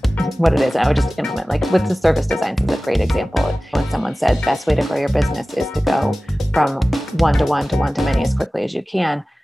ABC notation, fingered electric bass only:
X:1
M:4/4
L:1/16
Q:"Swing 16ths" 1/4=113
K:Abmix
V:1 name="Fingered electric bass" clef=bass
A,,, z2 _C,, z2 =C,,2 z3 A,,, z A,, z =G,,, | A,,, z2 C,, z2 E,,2 z A,,,2 z A,,,2 z2 | A,,, z2 _C,, z2 =C,,2 z3 A,,, z A,, z =G,,, | A,,, z2 _C,, z2 =C,,2 z2 C,, z A,,,2 C,, z |]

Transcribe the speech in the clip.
what it is. I would just implement, like with the service designs is a great example. When someone said best way to grow your business is to go from one to one to one to many as quickly as you can,